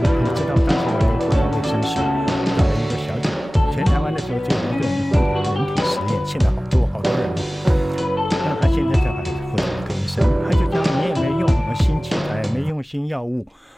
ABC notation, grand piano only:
X:1
M:4/4
L:1/16
Q:"Swing 16ths" 1/4=94
K:D
V:1 name="Grand piano" clef=bass
E,,,2 E,,,3 z E,,,2 D,,2 A,,,2 C,,2 B,,,2 | D,,2 D,,3 z D,,2 A,,,2 B,,,2 A,,,2 F,,,2 | G,,,2 G,,,3 z G,,,2 B,,,2 F,,,2 A,,,2 G,,,2 | F,,,2 F,,,3 z F,,,2 C,,2 C,,2 B,,,2 F,,,2 |
E,,,2 E,,,3 z E,,,2 G,,,2 E,,,2 G,,,2 F,,,2 |]